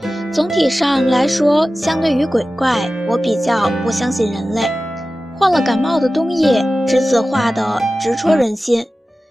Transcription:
0.02 0.95 G3 medium
0.02 0.95 E4 medium
0.02 0.48 B4 medium
0.50 0.94 E5 medium
0.95 1.80 G3 medium
0.95 1.80 E4 medium
0.95 1.80 C5 medium
1.82 2.71 F2 medium
1.82 2.70 D5 medium
2.73 3.61 F3 medium
2.73 3.61 D4 medium
2.73 3.54 C5 medium
3.58 3.65 C5 medium
3.64 4.60 F2 medium
3.64 4.59 G3 medium
3.64 4.59 D4 medium
3.64 4.58 B4 medium
4.61 5.51 E2 medium
4.61 5.50 E5 medium
5.53 6.42 G3 medium
5.53 6.43 C4 medium
5.53 6.40 D5 medium
6.43 7.30 G3 medium
6.43 7.30 C4 medium
6.43 6.87 C5 medium
6.88 7.32 D5 loud
7.34 8.23 A2 medium
7.34 7.78 E5 medium
7.80 8.42 G5 loud
8.25 8.42 G3 medium
8.25 8.42 C#4 medium

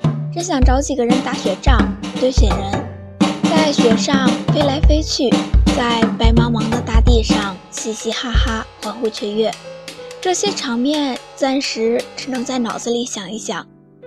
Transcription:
0.04 mid tom loud
0.40 hi-hat pedal medium
0.62 kick medium
1.10 snare medium
1.32 snare soft
1.44 snare soft
1.44 hi-hat pedal medium
1.67 kick medium
1.79 high tom loud
2.02 snare soft
2.15 snare soft
2.38 kick medium
2.50 floor tom loud
2.50 hi-hat pedal medium
2.73 floor tom medium
3.21 snare loud
3.43 snare medium
3.56 snare loud
3.56 hi-hat pedal medium
3.78 snare medium
3.91 high tom loud
4.13 high tom medium
4.26 snare loud
4.48 mid tom loud
4.60 floor tom loud
4.60 hi-hat pedal medium
4.83 kick medium
5.32 snare loud
5.54 kick medium
5.66 snare loud
5.66 hi-hat pedal medium
5.89 snare soft
6.02 high tom loud
6.24 kick medium
6.37 mid tom loud
6.59 snare soft
6.72 floor tom loud
6.72 hi-hat pedal medium
6.94 kick medium
7.07 kick medium
7.29 snare loud
7.42 ride medium
7.77 hi-hat pedal soft
7.77 ride medium
7.99 ride soft
8.12 ride medium
8.35 kick soft
8.47 ride medium
8.82 hi-hat pedal medium
8.82 ride medium
9.05 ride soft
9.17 ride medium
9.53 ride medium
9.88 hi-hat pedal soft
9.88 ride medium
10.11 ride soft
10.23 ride medium
10.46 snare soft
10.59 ride medium
10.94 hi-hat pedal soft
10.94 ride medium
11.16 ride medium
11.64 ride medium
11.99 hi-hat pedal medium
11.99 ride medium
12.22 ride soft
12.35 ride medium
12.70 ride medium

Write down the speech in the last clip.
真想找几个人打雪仗、堆雪人，在雪上飞来飞去，在白茫茫的大地上嘻嘻哈哈、欢呼雀跃。这些场面暂时只能在脑子里想一想，